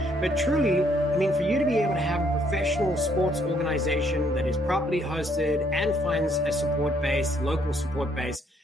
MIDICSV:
0, 0, Header, 1, 4, 480
1, 0, Start_track
1, 0, Key_signature, -1, "minor"
1, 0, Tempo, 500000
1, 8030, End_track
2, 0, Start_track
2, 0, Title_t, "Ocarina"
2, 0, Program_c, 0, 79
2, 0, Note_on_c, 0, 76, 80
2, 300, Note_on_c, 0, 74, 80
2, 314, Note_off_c, 0, 76, 0
2, 1536, Note_on_c, 0, 77, 76
2, 1551, Note_off_c, 0, 74, 0
2, 2347, Note_on_c, 0, 76, 65
2, 2362, Note_off_c, 0, 77, 0
2, 2500, Note_on_c, 0, 74, 64
2, 2515, Note_off_c, 0, 76, 0
2, 2615, Note_off_c, 0, 74, 0
2, 2635, Note_on_c, 0, 77, 70
2, 2734, Note_on_c, 0, 76, 71
2, 2748, Note_off_c, 0, 77, 0
2, 2852, Note_on_c, 0, 74, 62
2, 2867, Note_off_c, 0, 76, 0
2, 2952, Note_on_c, 0, 72, 58
2, 2966, Note_off_c, 0, 74, 0
2, 3074, Note_on_c, 0, 74, 58
2, 3088, Note_off_c, 0, 72, 0
2, 3194, Note_off_c, 0, 74, 0
2, 3203, Note_on_c, 0, 72, 65
2, 4751, Note_off_c, 0, 72, 0
2, 5058, Note_on_c, 0, 74, 66
2, 6966, Note_off_c, 0, 74, 0
2, 8030, End_track
3, 0, Start_track
3, 0, Title_t, "Singing bowl"
3, 0, Program_c, 1, 14
3, 0, Note_on_c, 1, 62, 46
3, 0, Note_on_c, 1, 64, 54
3, 1607, Note_off_c, 1, 64, 0
3, 3988, Note_off_c, 1, 62, 0
3, 8030, End_track
4, 0, Start_track
4, 0, Title_t, "Ambient pad"
4, 0, Program_c, 2, 92
4, 0, Note_on_c, 2, 38, 63
4, 4240, Note_off_c, 2, 38, 0
4, 4252, Note_on_c, 2, 38, 65
4, 8030, Note_off_c, 2, 38, 0
4, 8030, End_track
0, 0, End_of_file